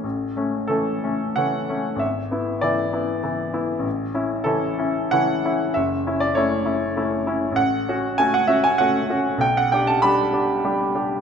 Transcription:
\new Staff \with { instrumentName = "Grand piano" } { \time 3/4 \key a \major \tempo 4 = 97 << { r4 a'4 fis''4 | e''4 d''4. r8 | r4 a'4 fis''4 | e''8. d''16 cis''4. r8 |
\key fis \minor fis''4 gis''16 fis''16 e''16 gis''16 fis''4 | g''16 fis''16 g''16 a''16 b''4. r8 | } \\ { a,,8 <a cis'>8 <e a cis'>8 <a cis'>8 <e a cis'>8 <a cis'>8 | gis,,8 <b e'>8 <e b e'>8 <b e'>8 <e b e'>8 <b e'>8 | a,,8 <cis' e'>8 <e cis' e'>8 <cis' e'>8 <e cis' e'>8 <cis' e'>8 | fis,,8 <cis' e'>8 <a cis' e'>8 <cis' e'>8 <a cis' e'>8 <cis' e'>8 |
a,,8 <cis' fis'>8 <a cis' fis'>8 <cis' fis'>8 <a cis' fis'>8 <cis' fis'>8 | b,,8 <d' g'>8 <g d' g'>8 <d' g'>8 <g d' g'>8 <d' g'>8 | } >> }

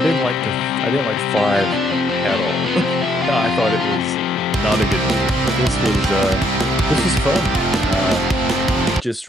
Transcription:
<<
  \new Staff \with { instrumentName = "Lead electric guitar" } { \time 4/4 \key c \major \tempo 4 = 160 <c' c''>8 r2. <g' g''>8 | <f' f''>8 <d' d''>8 <c' c''>8 <c' c''>8 <a a'>4 <b b'>8 <c' c''>8 | <e' e''>8 <f' f''>2 r4. | r4 <c' c''>4 <c' c''>8 <e' e''>8 <d' d''>8 <c' c''>8~ |
<c' c''>8 r2. <g' g''>8 | <f' f''>8 <d' d''>4 <c' c''>8 <c' c''>4. <c' c''>8 | }
  \new Staff \with { instrumentName = "Distorted electric guitar" } { \clef bass \time 4/4 \key c \major r1 | r1 | r1 | <c e g c' e'>4. <c e g c' e'>4. <c e g c' e'>4 |
<c e g c' e'>4. <c e g c' e'>4. <c e g c' e'>4 | <f a c' f'>4. <f a c' f'>4. <f a c' f'>4 | }
  \new Staff \with { instrumentName = "Distorted electric guitar" } { \clef bass \time 4/4 \key c \major <c g c'>8 <c g c'>8 <c g c'>8 <c g c'>8 <c g c'>8 <c g c'>8 <c g c'>8 <c g c'>8 | <f, c f>8 <f, c f>8 <f, c f>8 <f, c f>8 <f, c f>8 <f, c f>8 <f, c f>8 <f, c f>8 | <f, c f>8 <f, c f>8 <f, c f>8 <f, c f>8 <f, c f>8 <f, c f>8 <f, c f>8 <f, c f>8 | <g c'>8 <c g c'>8 <c g c'>8 <c g c'>8 <c g c'>8 <c g c'>8 <c g c'>8 <c g c'>8 |
<c g c'>8 <c g c'>8 <c g c'>8 <c g c'>8 <c g c'>8 <c g c'>8 <c g c'>8 <c g c'>8 | <f, c f>8 <f, c f>8 <f, c f>8 <f, c f>8 <f, c f>8 <f, c f>8 <f, c f>8 <f, c f>8 | }
  \new Staff \with { instrumentName = "Overdriven electric guitar" } { \clef bass \time 4/4 \key c \major r1 | r1 | r1 | <c g c'>8 <c g c'>8 <c g c'>8 <c g c'>8 <c g c'>8 <c g c'>8 <c g c'>8 <c g c'>8 |
<c g c'>8 <c g c'>8 <c g c'>8 <c g c'>8 <c g c'>8 <c g c'>8 <c g c'>8 <c g c'>8 | <f, c f>8 <f, c f>8 <f, c f>8 <f, c f>8 <f, c f>8 <f, c f>8 <f, c f>8 <f, c f>8 | }
  \new Staff \with { instrumentName = "Picked electric bass" } { \clef bass \time 4/4 \key c \major r1 | r1 | r1 | c,8 c,8 c,4 c,4 c,8 c,8 |
c,8 c,8 c,8 c,8 c,8 c,8 c8 c,8 | f,,8 f,,8 f,,4 f,,4 f,,8 gis,,8 | }
  \new DrumStaff \with { instrumentName = "Drums" } \drummode { \time 4/4 r4 r4 r4 r4 | r4 r4 r4 r4 | r4 r4 r4 r4 | <cymc bd>8 sn16 bd16 <cymc bd>8 sn8 <cymc bd>8 sn8 <cymc bd>8 sn16 bd16 |
<cymc bd>8 sn16 bd16 <cymc bd>8 sn8 <cymc bd>8 sn8 <cymc bd>8 sn16 bd16 | <cymc bd>8 sn16 bd16 <cymc bd>8 sn8 <cymc bd>8 sn8 <cymc bd>8 sn16 bd16 | }
>>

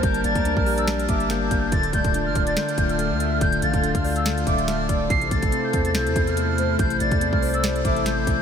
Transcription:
<<
  \new Staff \with { instrumentName = "Flute" } { \time 4/4 \key d \minor \tempo 4 = 142 g'''8 a'''8. f'''8 e'''16 r8 d'''8 g'''4 | a'''8 g'''8. f'''8 a'''16 g'''8. f'''4~ f'''16 | g'''8 a'''8. f'''8 e'''16 r8 d'''8 f'''8 r8 | c''''8 a'''8. g'''8 a'''16 g'''8. f'''4~ f'''16 |
g'''8 a'''8. f'''8 e'''16 r8 d'''8 g'''4 | }
  \new Staff \with { instrumentName = "Soft synth lead" } { \time 4/4 \key d \minor r8 d''2 e''8 r4 | r8 d''2. e''8 | r8 f''2 e''4 d''8 | r8 a'2. c''8 |
r8 d''2 e''8 r4 | }
  \new Staff \with { instrumentName = "String section" } { \time 4/4 \key d \minor << { <g bes' a''>1 | <d f' a'>1~ | <d f' a'>1 | <a e' c''>1~ |
<a e' c''>1 | } \\ { d'1~ | d'1~ | d'1 | r1 |
r1 | } >> }
  \new Staff \with { instrumentName = "Tine electric piano" } { \time 4/4 \key d \minor <g bes>8 bes8 d'8 g'8 g8 bes8 bes8 bes8 | d8 a8 d'8 d''8 d8 a8 a8 a8 | d8 a8 d'8 d''8 d8 a8 a8 a8 | c8 a8 c'8 c''8 c8 a8 a8 a8 |
c8 a8 c'8 c''8 c8 a8 a8 a8 | }
  \new Staff \with { instrumentName = "808-style bass" } { \clef bass \time 4/4 \key d \minor g,,8 g,,16 d,8 bes,,4~ bes,,16 g,,4 g,,8 | d,,8 d,,8. f,,16 d,,8 r8 d,,8. d,8. | d,,8 a,,16 d,,8 d,4~ d,16 d,,4 d,,8 | a,,8 a,,8 r8 e,8 c,16 e,16 e,4. |
a,,8 a,,16 e,8 c,4~ c,16 a,,4 a,,8 | }
  \new DrumStaff \with { instrumentName = "Drums" } \drummode { \time 4/4 <hh bd>16 hh16 hh16 <hh bd>16 hh16 bd16 hho16 hh16 <hh sn>16 hh16 <hh bd>16 hh16 <hh sn>8 <hh bd>8 | <hh bd>16 hh16 <hh bd>16 <hh bd>16 hh8 <hh bd>16 hh16 <hh sn>16 hh16 <hh bd>16 hh16 hh8 hh8 | <hh bd>16 hh16 hh16 <hh bd>16 hh16 <hh bd>16 hho16 hh16 <hh sn>16 hh16 <hh bd>16 hh16 <hh sn>8 <hh bd>8 | <hh bd>16 hh16 <hh bd>16 <hh bd>16 hh8 <hh bd>16 hh16 <hh sn>16 hh16 <hh bd>16 hh16 hh8 hh8 |
<hh bd>16 hh16 hh16 <hh bd>16 hh16 bd16 hho16 hh16 <hh sn>16 hh16 <hh bd>16 hh16 <hh sn>8 <hh bd>8 | }
>>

